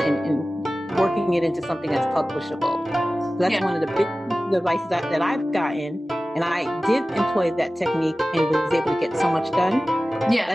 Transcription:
lute
Already playing: G2 E3 A3
0.00 C#5
0.65 A4
0.89 F2 D3
0.95 A3 F4
1.63 D4
1.87 G2 E3
1.93 A#3 C4
2.29 D4
2.61 E4
2.85 A2 F3
2.92 D4 F4
3.61 G4
3.87 A2 G3
3.93 C#4 A4
4.30 F4
4.67 E4
4.94 D3 F3
5.00 A3 D4
6.10 A3 E4
6.46 D4 F4
6.65 F4 A4
6.83 E4 G4
7.09 F2 F3
7.15 A3 F4 A4
7.86 G4 A#4
8.19 A4 C5
8.37 A#4 D5
8.53 A4 C5
8.71 G4 A#4
8.87 F4 A4
9.11 G2 E3
9.17 A#3 E4 G4
9.53 C4 E4
9.71 D4 F4
9.87 C4 E4
10.11 A2 F3
10.21 A3 C4

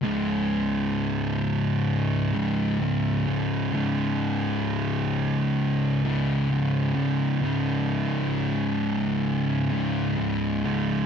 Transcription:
distorted electric guitar
0.01 C#2 G#2 C#3
2.33 C#2 G#2 C#3
2.80 C#2 G#2 C#3
3.28 C#2 G#2 C#3
3.72 C#2 G#2 C#3
6.03 C#2 G#2 C#3
6.50 C#2 G#2 C#3
6.95 C#2 G#2 C#3
7.42 C#2 G#2 C#3
9.71 C#2 G#2 C#3
10.17 C#2 G#2 C#3
10.64 C#2 G#2 C#3

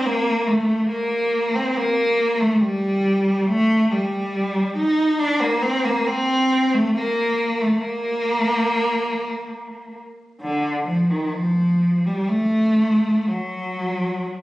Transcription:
cello
0.05 A#3
0.47 A3
0.89 A#3
1.55 C4
1.77 A#3
2.40 A3
2.61 G3
3.46 A3
3.92 G3
4.77 D#4
5.19 D4
5.41 A#3
5.62 C4
5.85 A#3
6.07 C4
6.73 A3
6.96 A#3
7.61 A3
7.80 A#3
10.41 D3
10.87 F3
11.10 D#3
11.34 F3
12.06 G3
12.28 A3
13.28 F#3

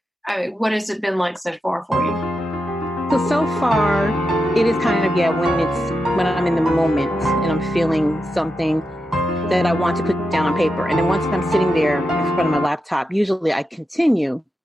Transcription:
grand piano
1.92 F2 C5 C6
2.08 G#4
2.23 F4
2.38 C4
2.53 F4
2.67 G4
2.82 F4
2.97 C4
3.10 F3 A#4 A#5
3.26 G#4
3.42 F4
3.56 G#4
3.71 D#2 A4 A5
3.87 F4
4.01 C4
4.14 F3
4.29 F4 A4 A5
4.45 F#4
4.59 F4
4.73 C4
4.87 F3 F4 F5
5.02 F4
5.17 C4
5.31 F4
5.45 C#2 C#5 C#6
5.61 F4
5.75 A#3
5.90 F3
6.05 F4 A#4 A#5
6.21 G4
6.36 F4
6.51 A#3
6.66 D2 B4 B5
6.82 G4
6.97 F4
7.11 G3
7.21 C2 E3 G3 G4
7.25 C5 C6
9.12 F2 C5 C6
9.29 F4
9.43 G#3
9.59 F3
9.74 F4
9.90 G4
10.04 F4
10.19 G#3
10.33 F3 A#4 A#5
10.49 F4
10.64 G#3
10.78 F4
10.92 D#2 A4 A5
11.09 F4
11.23 C4
11.37 F3
11.52 F4 A4 A5
11.68 F#4
11.82 F4
11.96 C4
12.09 F3 F4 F5
12.24 F4
12.39 C4
12.53 F4

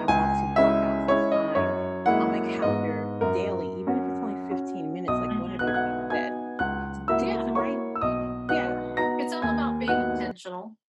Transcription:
grand piano
0.08 C#2 G#5
0.56 G#3 C#4 E4 E5
1.08 G#3 C#4 E4 C#5
1.32 D#5
1.55 F#2 C#5
2.06 G#3 A#3 E4 F#5
2.62 G#2 G#3 B3 D#4 D#5
3.21 F#2 A#4
3.87 C#4 F#4
4.51 C#4 F#4
5.08 B1 D#5 D#6
5.59 B3 D#4 F#4 F#6
5.67 G#6
5.74 F#5 F#6
6.10 B3 D#4 F#4 G#5 G#6
6.59 C#2 F#5 F#6
7.08 A#3 E4 F#4 E5 E6
7.55 A#3 E4 F#4 C#5 C#6
7.95 E6
8.01 B1 D#5 D#6
8.49 B3 D#4 F#4 F#5 F#6
8.97 B3 D#4 F#4 A#5 A#6
9.42 D#2 G#5 G#6
9.88 B3 D#4 F#4 F#5 F#6

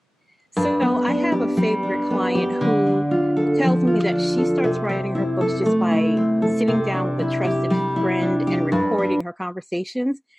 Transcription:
nylon-string guitar
0.57 G2
0.82 B3
1.08 D4
1.32 G4
1.57 G3
1.83 D4
2.10 B3
2.35 G4
2.61 D3
2.86 D4
3.11 F4
3.37 A4
3.63 F3
3.87 F4
4.12 D4
4.38 A4
4.64 C3
4.89 C4
5.15 E4
5.41 A4
5.66 A3
5.91 E4
6.17 C4
6.42 A4
6.68 C3
6.94 D4
7.19 E4
7.45 G4
7.70 G3
7.96 E4
8.21 D4
8.47 G4
8.72 G2
8.98 D4

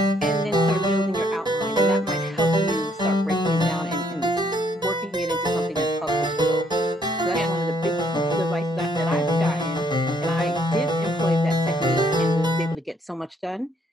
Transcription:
harpsichord
0.21 D3 A4
0.52 E3 G4
0.68 F#3
0.83 G3
1.14 A3
1.46 B3
1.61 A3
1.76 G3 B4
2.07 D3 C5
2.38 E3 B4
2.53 G3
2.68 A3 A4
2.99 G3
3.30 F#3
3.45 E3
3.60 F3 D4
3.91 E4
4.22 F4
4.37 G4
4.52 A4
4.82 B4
5.14 C5
5.30 B4
5.45 F3 A4
5.76 D#3 D#4
6.07 D3 F4
6.23 A4
6.39 D#3 B4
6.71 F3 A4
7.02 A3 G4
7.19 F4
7.35 E3 E4
7.83 F3
7.99 E3
8.15 D3
8.31 E3
8.79 F3
8.95 E3
9.11 D3
9.28 E3
9.44 F3
9.60 E3
9.75 D3
9.91 C3
10.07 D3
10.23 E3
10.39 F3
10.56 E3
10.72 D3
10.88 E3
11.04 F3
11.19 E3
11.51 E4
11.66 D3
11.82 C3 F4
11.96 D3 G4
12.12 E3 A4
12.44 B4

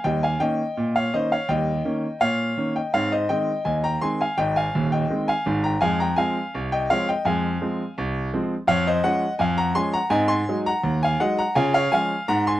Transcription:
grand piano
0.04 D#2 G3 D#5 G5
0.23 F5 G#5
0.40 D#3 A#3 C#4 D#5 G5
0.77 A#2
0.96 C#5 F5
1.14 D#3 A#3 C#4 C5 D#5
1.32 C#5 F5
1.49 D#2 G3 D#5 G5
1.85 D#3 A#3 C#4
2.21 A#2 C#5 F5
2.57 D#3 A#3 C#4
2.76 D#5 G5
2.94 G#2 C4 C#5 F5
3.12 C5 D#5
3.29 D#3 G#3 C4 D#5 G5
3.65 D#2 D#5 G#5
3.84 G5 A#5
4.01 D#3 G#3 C4 G#5 C6
4.21 F5 G#5
4.38 G#1 G#2 D#5 G5
4.56 F5 G#5
4.75 D#1 D#2
4.92 D#5 G5
5.10 D#3 G#3 C4
5.28 F5 G#5
5.46 G#1 G#2
5.64 G5 A#5
5.81 F2 G#3 F5 G#5
6.00 G5 A#5
6.16 F3 G#3 C4 F5 G#5
6.54 C2
6.72 D#5 G5
6.90 F3 G#3 C4 C#5 F5
7.09 D#5 G5
7.25 F2 G#3 F5 G#5
7.61 F3 G#3 C4
7.98 C2
8.33 F3 G#3 C4
8.67 F2 C#5 F5
8.87 C5 D#5
9.04 F3 G#3 C#4 D#5 F#5
9.39 F2 F5 G#5
9.58 F#5 A#5
9.75 F3 G#3 C#4 G#5 C6
9.94 F#5 A#5
10.10 G#2 C4 D#5 G#5
10.28 G#5 C6
10.48 F#3 G#3 D#4
10.66 F#5 A#5
10.84 D#2
11.03 F5 G#5
11.20 F#3 G#3 D#4 D#5 F#5
11.39 F#5 A#5
11.55 C#3 F4 F5 G#5
11.74 C#5 F5
11.92 F3 G#3 C#4 F5 G#5
12.28 G#2 F#5 A#5
12.47 G#5 C6

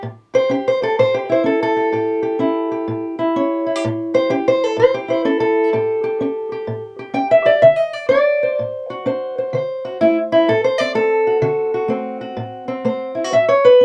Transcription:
steel-string acoustic guitar
0.03 A2
0.34 G4 C5
0.49 C#4 G4
0.68 C5
0.82 G4 A4
0.99 A2 C5
1.14 G4
1.29 E4 C5
1.44 C#4 A4
1.63 A4
1.77 G4
1.92 A2 G4
2.23 G4
2.39 C#4 E4
2.72 G4
2.88 A2
3.19 E4
3.36 C#4 C#5
3.66 E4
3.76 G4
3.85 A2
4.14 G4 C5
4.30 C#4 G4
4.48 C5
4.64 A4
4.77 A2 C5
4.94 G4
5.08 E4 C5
5.25 C#4 A4
5.40 A4
5.73 A2 G4
6.04 G4
6.21 C#4 G4
6.52 G4
6.67 A2
6.99 G4
7.14 C#4 G5
7.31 E5
7.45 G4 D5
7.62 D3 E5
7.76 D#5
7.93 D5
8.09 D4 D5
8.43 C5
8.59 A2
8.90 F#4
9.06 D4 C5
9.38 C5
9.53 D3 C5
9.85 F#4
10.01 A3 E4
10.32 E4
10.48 A2 A4
10.64 C5
10.78 C4 D5
10.95 A3 A4
11.27 F#4
11.42 D3 F#4
11.74 F#4
11.88 A3 C4
12.21 F#4
12.37 A2
12.68 C4
12.85 A3 C5
13.15 E4
13.24 F#4
13.32 A2 E5
13.49 C#5
13.65 B4
13.81 C#4

